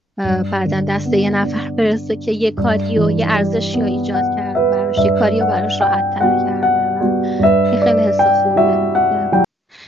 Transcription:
0.24 2.53 G2 soft
0.66 2.16 D3 soft
1.06 2.54 B3 soft
1.43 2.54 D4 soft
2.57 4.93 G2 soft
2.96 4.52 E3 soft
3.34 4.93 G3 soft
3.74 4.93 B3 soft
4.14 4.52 F#5 soft
4.55 4.97 B4 medium
4.55 4.94 E5 soft
4.97 7.38 G2 soft
4.97 6.18 B4 soft
4.97 5.40 E5 medium
5.41 5.82 F#5 medium
5.81 6.23 G5 medium
6.20 6.99 G3 soft
6.20 6.99 B3 soft
6.20 7.00 F#4 soft
6.20 6.61 F#5 medium
6.63 7.44 F#5 medium
7.01 7.40 G3 soft
7.01 7.40 B3 soft
7.01 7.40 F#4 soft
7.40 9.45 G2 soft
7.40 7.83 E5 medium
7.44 8.55 B4 soft
7.82 8.21 D5 medium
8.19 8.58 G5 medium
8.56 9.30 G3 soft
8.56 9.30 E4 soft
8.56 9.31 F#4 soft
8.56 8.93 E5 medium
8.95 9.34 F#5 medium
9.32 9.45 F#3 soft
9.32 9.45 G3 soft
9.32 9.45 E4 soft
9.32 9.45 G5 medium

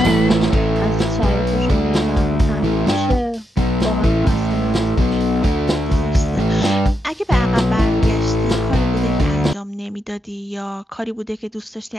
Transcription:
0.00 0.27 B5 medium
0.04 0.49 A1 medium
0.04 0.51 A2 medium
0.04 0.51 E3 medium
0.04 0.28 A3 medium
0.04 0.52 A3 loud
0.04 0.28 C#4 medium
0.04 0.27 E4 medium
0.04 0.27 A4 medium
0.04 mid tom medium
0.04 tambourine medium
0.08 0.53 E4 medium
0.08 0.53 A4 medium
0.08 0.54 C#5 medium
0.08 0.53 E5 medium
0.28 0.53 C#4 soft
0.28 0.52 E4 medium
0.28 0.52 A4 medium
0.28 snare loud
0.42 snare medium
0.52 1.19 A1 medium
0.52 1.22 A2 medium
0.52 1.22 E3 medium
0.52 1.23 A3 medium
0.52 kick medium
0.52 crash medium
0.76 open hi-hat soft
0.99 snare medium
0.99 open hi-hat medium
1.22 1.66 B1 medium
1.22 1.68 B2 medium
1.22 1.69 F#3 medium
1.22 1.69 B3 medium
1.22 kick medium
1.22 open hi-hat soft
1.47 open hi-hat medium
1.69 2.59 D2 medium
1.69 2.62 D3 medium
1.69 2.62 A3 medium
1.69 2.63 D4 medium
1.69 kick medium
1.69 open hi-hat soft
1.93 snare medium
1.93 open hi-hat medium
2.17 kick medium
2.17 open hi-hat soft
2.39 kick medium
2.39 open hi-hat medium
2.63 2.85 A1 medium
2.63 2.86 A2 medium
2.63 2.86 E3 medium
2.63 2.86 A3 medium
2.63 open hi-hat soft
2.86 3.08 G2 medium
2.86 3.09 G3 medium
2.86 3.09 D4 medium
2.86 3.10 G4 medium
2.86 snare medium
2.86 open hi-hat soft
3.10 kick medium
3.10 open hi-hat soft
3.33 open hi-hat medium
3.57 4.01 B1 medium
3.57 4.03 B2 medium
3.57 4.03 F#3 medium
3.57 4.03 B3 medium
3.57 kick medium
3.57 open hi-hat soft
3.80 snare medium
3.80 open hi-hat medium
4.03 4.25 A1 medium
4.03 4.25 A2 medium
4.03 4.26 E3 medium
4.03 4.27 A3 medium
4.03 kick medium
4.03 open hi-hat soft
4.26 4.93 A1 medium
4.26 4.96 A2 medium
4.26 4.97 E3 medium
4.26 4.97 A3 medium
4.26 kick medium
4.26 open hi-hat medium
4.50 open hi-hat soft
4.74 snare medium
4.74 open hi-hat medium
4.97 5.41 B1 medium
4.97 5.42 B2 medium
4.97 5.43 F#3 medium
4.97 5.44 B3 medium
4.97 kick medium
4.97 open hi-hat soft
5.10 snare soft
5.20 open hi-hat medium
5.43 6.34 D2 medium
5.43 6.36 D3 medium
5.43 6.37 A3 medium
5.43 6.37 D4 medium
5.43 kick medium
5.43 open hi-hat soft
5.68 snare medium
5.68 open hi-hat medium
5.91 kick medium
5.91 open hi-hat soft
6.15 kick medium
6.15 open hi-hat medium
6.37 6.59 A1 medium
6.37 6.61 A2 medium
6.37 6.61 E3 medium
6.37 6.61 A3 medium
6.37 open hi-hat soft
6.61 6.83 G2 medium
6.61 6.84 G3 medium
6.61 6.84 D4 medium
6.61 6.85 G4 medium
6.61 snare medium
6.61 open hi-hat medium
6.86 kick medium
6.86 open hi-hat soft
7.09 open hi-hat medium
7.31 7.75 B1 medium
7.31 7.78 B2 medium
7.31 7.78 F#3 medium
7.31 7.78 B3 medium
7.31 kick medium
7.31 open hi-hat soft
7.56 snare medium
7.56 open hi-hat soft
7.78 8.00 A1 medium
7.78 8.00 A2 medium
7.78 8.02 E3 medium
7.78 8.02 A3 medium
7.78 kick medium
7.78 open hi-hat soft
8.02 8.69 A1 medium
8.02 8.71 A2 medium
8.02 8.72 E3 medium
8.02 8.72 A3 medium
8.02 kick medium
8.02 open hi-hat medium
8.27 open hi-hat soft
8.49 snare medium
8.49 open hi-hat medium
8.73 9.16 B1 medium
8.73 9.19 B2 medium
8.73 9.19 F#3 medium
8.73 9.20 B3 medium
8.73 kick medium
8.73 open hi-hat soft
8.97 open hi-hat medium
9.19 9.53 D2 medium
9.19 9.53 D3 medium
9.19 9.53 A3 medium
9.19 9.53 D4 medium
9.19 kick medium
9.19 open hi-hat soft
9.44 snare medium
9.44 open hi-hat medium

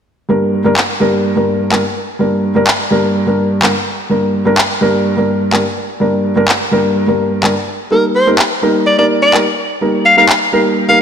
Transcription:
0.29 0.62 G2 medium
0.29 0.62 G3 medium
0.29 0.62 A#3 medium
0.29 0.62 D4 medium
0.29 0.62 A#4 medium
0.65 0.73 G2 medium
0.65 0.73 G3 medium
0.65 0.73 A#3 medium
0.65 0.73 D4 medium
0.65 0.74 A#4 medium
0.77 clap loud
1.00 1.33 G2 medium
1.00 1.33 G3 medium
1.00 1.34 A#3 medium
1.00 1.34 D4 medium
1.00 1.34 A#4 medium
1.36 1.69 G2 medium
1.36 1.69 G3 medium
1.36 1.69 A#3 medium
1.36 1.70 D4 medium
1.36 1.70 A#4 medium
1.72 1.80 G2 medium
1.72 1.80 G3 medium
1.72 1.80 A#3 medium
1.72 1.81 D4 medium
1.72 1.81 A#4 medium
1.72 clap loud
2.19 2.52 G2 medium
2.19 2.53 G3 medium
2.19 2.53 A#3 medium
2.19 2.53 D4 medium
2.19 2.53 A#4 medium
2.55 2.63 G2 medium
2.55 2.64 G3 medium
2.55 2.64 A#3 medium
2.55 2.64 D4 medium
2.55 2.64 A#4 medium
2.67 clap loud
2.91 3.24 G2 medium
2.91 3.24 G3 medium
2.91 3.24 A#3 medium
2.91 3.24 D4 medium
2.91 3.25 A#4 medium
3.26 3.60 G2 medium
3.26 3.60 G3 medium
3.26 3.60 A#3 medium
3.26 3.60 D4 medium
3.26 3.60 A#4 medium
3.62 3.71 G2 medium
3.62 3.71 G3 medium
3.62 3.71 A#3 medium
3.62 3.71 D4 medium
3.62 3.71 A#4 medium
3.62 clap loud
4.10 4.43 G2 medium
4.10 4.43 G3 medium
4.10 4.43 A#3 medium
4.10 4.43 D4 medium
4.10 4.43 A#4 medium
4.45 4.54 G2 medium
4.45 4.54 G3 medium
4.45 4.54 A#3 medium
4.45 4.54 D4 medium
4.45 4.54 A#4 medium
4.58 clap loud
4.81 5.14 G2 medium
4.81 5.14 G3 medium
4.81 5.15 A#3 medium
4.81 5.15 D4 medium
4.81 5.15 A#4 medium
5.17 5.50 G2 medium
5.17 5.50 G3 medium
5.17 5.50 A#3 medium
5.17 5.50 D4 medium
5.17 5.51 A#4 medium
5.53 5.61 G2 medium
5.53 5.61 G3 medium
5.53 5.61 A#3 medium
5.53 5.61 D4 medium
5.53 5.62 A#4 medium
5.53 clap loud
6.00 6.33 G2 medium
6.00 6.33 G3 medium
6.00 6.34 A#3 medium
6.00 6.34 D4 medium
6.00 6.34 A#4 medium
6.36 6.44 G2 medium
6.36 6.44 G3 medium
6.36 6.45 A#3 medium
6.36 6.45 D4 medium
6.36 6.45 A#4 medium
6.48 clap loud
6.72 7.05 G2 medium
6.72 7.05 G3 medium
6.72 7.05 A#3 medium
6.72 7.05 D4 medium
6.72 7.05 A#4 medium
7.07 7.40 G2 medium
7.07 7.41 G3 medium
7.07 7.41 A#3 medium
7.07 7.41 D4 medium
7.07 7.41 A#4 medium
7.43 7.51 G2 medium
7.43 7.52 G3 medium
7.43 7.52 A#3 medium
7.43 7.52 D4 medium
7.43 7.52 A#4 medium
7.43 clap loud
7.91 8.24 G3 medium
7.91 8.24 A#3 medium
7.91 8.24 D#4 medium
7.91 8.05 A#4 medium
7.91 8.24 A#4 medium
8.15 8.29 C5 medium
8.26 8.35 G3 medium
8.26 8.35 A#3 medium
8.26 8.35 D#4 medium
8.26 8.35 A#4 medium
8.39 clap loud
8.62 8.95 G3 medium
8.62 8.95 A#3 medium
8.62 8.96 D#4 medium
8.62 8.96 A#4 medium
8.87 8.94 D5 medium
8.98 9.31 G3 medium
8.98 9.31 A#3 medium
8.98 9.31 D#4 medium
8.98 9.32 A#4 medium
8.98 9.06 D5 medium
9.22 9.36 D5 medium
9.33 9.42 G3 medium
9.33 9.42 A#3 medium
9.33 9.42 D#4 medium
9.33 9.43 A#4 medium
9.33 clap loud
9.81 10.14 G3 medium
9.81 10.14 A#3 medium
9.81 10.15 D#4 medium
9.81 10.15 A#4 medium
10.05 10.13 F5 medium
10.17 10.25 G3 medium
10.17 10.25 A#3 medium
10.17 10.26 D#4 medium
10.17 10.26 A#4 loud
10.17 10.25 F5 medium
10.29 clap loud
10.52 10.86 G3 medium
10.52 10.86 A#3 medium
10.52 10.86 D#4 medium
10.52 10.86 A#4 loud
10.88 11.02 G3 medium
10.88 11.02 A#3 medium
10.88 11.02 D#4 medium
10.88 11.02 A#4 medium
10.88 10.96 F5 medium

